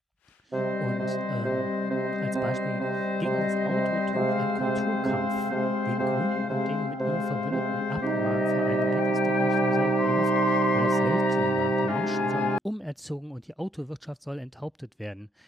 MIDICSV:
0, 0, Header, 1, 6, 480
1, 0, Start_track
1, 0, Key_signature, -3, "minor"
1, 0, Tempo, 936037
1, 270, Time_signature, 4, 2, 24, 8
1, 745, Tempo, 900901
1, 2665, Tempo, 946372
1, 3145, Tempo, 1013514
1, 4105, Tempo, 974026
1, 5065, Tempo, 947867
1, 6383, End_track
2, 0, Start_track
2, 0, Title_t, "Flute"
2, 0, Program_c, 0, 73
2, 268, Note_on_c, 0, 75, 37
2, 503, Note_off_c, 0, 75, 0
2, 506, Note_on_c, 0, 75, 33
2, 739, Note_off_c, 0, 75, 0
2, 746, Note_on_c, 0, 75, 36
2, 979, Note_off_c, 0, 75, 0
2, 983, Note_on_c, 0, 75, 39
2, 1221, Note_off_c, 0, 75, 0
2, 1225, Note_on_c, 0, 75, 38
2, 1461, Note_off_c, 0, 75, 0
2, 1464, Note_on_c, 0, 75, 40
2, 1698, Note_off_c, 0, 75, 0
2, 1701, Note_on_c, 0, 75, 40
2, 1937, Note_off_c, 0, 75, 0
2, 1945, Note_on_c, 0, 75, 50
2, 2177, Note_off_c, 0, 75, 0
2, 2180, Note_on_c, 0, 77, 50
2, 2416, Note_off_c, 0, 77, 0
2, 2419, Note_on_c, 0, 77, 39
2, 2658, Note_off_c, 0, 77, 0
2, 2664, Note_on_c, 0, 77, 39
2, 2893, Note_off_c, 0, 77, 0
2, 2896, Note_on_c, 0, 77, 44
2, 3138, Note_off_c, 0, 77, 0
2, 3143, Note_on_c, 0, 77, 41
2, 3374, Note_off_c, 0, 77, 0
2, 3377, Note_on_c, 0, 77, 41
2, 3614, Note_off_c, 0, 77, 0
2, 3620, Note_on_c, 0, 77, 40
2, 3861, Note_off_c, 0, 77, 0
2, 3863, Note_on_c, 0, 77, 41
2, 3994, Note_off_c, 0, 77, 0
2, 4101, Note_on_c, 0, 75, 53
2, 4576, Note_on_c, 0, 79, 63
2, 4583, Note_off_c, 0, 75, 0
2, 5061, Note_off_c, 0, 79, 0
2, 5064, Note_on_c, 0, 84, 65
2, 5545, Note_on_c, 0, 82, 64
2, 5553, Note_off_c, 0, 84, 0
2, 6027, Note_off_c, 0, 82, 0
2, 6032, Note_on_c, 0, 80, 59
2, 6383, Note_off_c, 0, 80, 0
2, 6383, End_track
3, 0, Start_track
3, 0, Title_t, "Oboe"
3, 0, Program_c, 1, 68
3, 275, Note_on_c, 1, 72, 34
3, 507, Note_off_c, 1, 72, 0
3, 510, Note_on_c, 1, 72, 38
3, 739, Note_off_c, 1, 72, 0
3, 742, Note_on_c, 1, 72, 36
3, 981, Note_off_c, 1, 72, 0
3, 985, Note_on_c, 1, 72, 35
3, 1217, Note_off_c, 1, 72, 0
3, 1220, Note_on_c, 1, 72, 32
3, 1458, Note_off_c, 1, 72, 0
3, 1463, Note_on_c, 1, 72, 42
3, 1689, Note_off_c, 1, 72, 0
3, 1692, Note_on_c, 1, 72, 45
3, 1928, Note_off_c, 1, 72, 0
3, 1931, Note_on_c, 1, 72, 43
3, 2171, Note_off_c, 1, 72, 0
3, 2174, Note_on_c, 1, 72, 49
3, 2414, Note_off_c, 1, 72, 0
3, 2418, Note_on_c, 1, 72, 48
3, 2656, Note_off_c, 1, 72, 0
3, 2659, Note_on_c, 1, 72, 45
3, 2889, Note_off_c, 1, 72, 0
3, 2892, Note_on_c, 1, 72, 46
3, 3136, Note_off_c, 1, 72, 0
3, 3141, Note_on_c, 1, 72, 42
3, 3376, Note_off_c, 1, 72, 0
3, 3378, Note_on_c, 1, 72, 39
3, 3544, Note_off_c, 1, 72, 0
3, 3614, Note_on_c, 1, 72, 40
3, 3858, Note_off_c, 1, 72, 0
3, 3864, Note_on_c, 1, 72, 39
3, 4099, Note_off_c, 1, 72, 0
3, 4103, Note_on_c, 1, 67, 48
3, 6029, Note_on_c, 1, 65, 47
3, 6036, Note_off_c, 1, 67, 0
3, 6383, Note_off_c, 1, 65, 0
3, 6383, End_track
4, 0, Start_track
4, 0, Title_t, "Clarinet"
4, 0, Program_c, 2, 71
4, 263, Note_on_c, 2, 60, 33
4, 502, Note_off_c, 2, 60, 0
4, 509, Note_on_c, 2, 60, 34
4, 740, Note_off_c, 2, 60, 0
4, 746, Note_on_c, 2, 60, 33
4, 983, Note_off_c, 2, 60, 0
4, 986, Note_on_c, 2, 60, 36
4, 1218, Note_off_c, 2, 60, 0
4, 1221, Note_on_c, 2, 60, 47
4, 1459, Note_off_c, 2, 60, 0
4, 1463, Note_on_c, 2, 60, 39
4, 1698, Note_off_c, 2, 60, 0
4, 1701, Note_on_c, 2, 60, 41
4, 1934, Note_off_c, 2, 60, 0
4, 1937, Note_on_c, 2, 60, 43
4, 2175, Note_off_c, 2, 60, 0
4, 2184, Note_on_c, 2, 60, 50
4, 2417, Note_off_c, 2, 60, 0
4, 2420, Note_on_c, 2, 60, 42
4, 2658, Note_off_c, 2, 60, 0
4, 2661, Note_on_c, 2, 60, 46
4, 2893, Note_off_c, 2, 60, 0
4, 2900, Note_on_c, 2, 60, 38
4, 3134, Note_off_c, 2, 60, 0
4, 3137, Note_on_c, 2, 60, 53
4, 3308, Note_off_c, 2, 60, 0
4, 3379, Note_on_c, 2, 60, 39
4, 3615, Note_off_c, 2, 60, 0
4, 3619, Note_on_c, 2, 60, 39
4, 3857, Note_off_c, 2, 60, 0
4, 3860, Note_on_c, 2, 60, 38
4, 4097, Note_off_c, 2, 60, 0
4, 4104, Note_on_c, 2, 63, 44
4, 6010, Note_off_c, 2, 63, 0
4, 6026, Note_on_c, 2, 62, 46
4, 6383, Note_off_c, 2, 62, 0
4, 6383, End_track
5, 0, Start_track
5, 0, Title_t, "French horn"
5, 0, Program_c, 3, 60
5, 277, Note_on_c, 3, 55, 38
5, 509, Note_off_c, 3, 55, 0
5, 517, Note_on_c, 3, 55, 35
5, 744, Note_off_c, 3, 55, 0
5, 748, Note_on_c, 3, 55, 33
5, 984, Note_off_c, 3, 55, 0
5, 996, Note_on_c, 3, 55, 35
5, 1228, Note_off_c, 3, 55, 0
5, 1237, Note_on_c, 3, 55, 38
5, 1467, Note_off_c, 3, 55, 0
5, 1477, Note_on_c, 3, 55, 37
5, 1705, Note_off_c, 3, 55, 0
5, 1712, Note_on_c, 3, 55, 43
5, 1940, Note_off_c, 3, 55, 0
5, 1943, Note_on_c, 3, 55, 39
5, 2178, Note_off_c, 3, 55, 0
5, 2184, Note_on_c, 3, 56, 47
5, 2419, Note_off_c, 3, 56, 0
5, 2426, Note_on_c, 3, 56, 47
5, 2661, Note_off_c, 3, 56, 0
5, 2667, Note_on_c, 3, 56, 41
5, 2896, Note_off_c, 3, 56, 0
5, 2904, Note_on_c, 3, 56, 44
5, 3142, Note_off_c, 3, 56, 0
5, 3151, Note_on_c, 3, 56, 37
5, 3381, Note_off_c, 3, 56, 0
5, 3385, Note_on_c, 3, 56, 41
5, 3555, Note_off_c, 3, 56, 0
5, 3625, Note_on_c, 3, 56, 38
5, 3863, Note_off_c, 3, 56, 0
5, 3868, Note_on_c, 3, 56, 34
5, 4101, Note_off_c, 3, 56, 0
5, 4107, Note_on_c, 3, 55, 40
5, 6032, Note_on_c, 3, 56, 42
5, 6040, Note_off_c, 3, 55, 0
5, 6383, Note_off_c, 3, 56, 0
5, 6383, End_track
6, 0, Start_track
6, 0, Title_t, "Bassoon"
6, 0, Program_c, 4, 70
6, 267, Note_on_c, 4, 48, 45
6, 349, Note_off_c, 4, 48, 0
6, 511, Note_on_c, 4, 48, 40
6, 593, Note_off_c, 4, 48, 0
6, 743, Note_on_c, 4, 48, 40
6, 828, Note_off_c, 4, 48, 0
6, 987, Note_on_c, 4, 48, 37
6, 1073, Note_off_c, 4, 48, 0
6, 1225, Note_on_c, 4, 48, 42
6, 1310, Note_off_c, 4, 48, 0
6, 1467, Note_on_c, 4, 48, 42
6, 1552, Note_off_c, 4, 48, 0
6, 1702, Note_on_c, 4, 48, 50
6, 1787, Note_off_c, 4, 48, 0
6, 1946, Note_on_c, 4, 48, 43
6, 2031, Note_off_c, 4, 48, 0
6, 2184, Note_on_c, 4, 48, 55
6, 2270, Note_off_c, 4, 48, 0
6, 2423, Note_on_c, 4, 48, 49
6, 2508, Note_off_c, 4, 48, 0
6, 2664, Note_on_c, 4, 48, 45
6, 2746, Note_off_c, 4, 48, 0
6, 2900, Note_on_c, 4, 48, 44
6, 2981, Note_off_c, 4, 48, 0
6, 3144, Note_on_c, 4, 48, 51
6, 3220, Note_off_c, 4, 48, 0
6, 3381, Note_on_c, 4, 48, 48
6, 3456, Note_off_c, 4, 48, 0
6, 3618, Note_on_c, 4, 48, 43
6, 3694, Note_off_c, 4, 48, 0
6, 3863, Note_on_c, 4, 48, 38
6, 3939, Note_off_c, 4, 48, 0
6, 4102, Note_on_c, 4, 48, 51
6, 6008, Note_off_c, 4, 48, 0
6, 6029, Note_on_c, 4, 48, 56
6, 6383, Note_off_c, 4, 48, 0
6, 6383, End_track
0, 0, End_of_file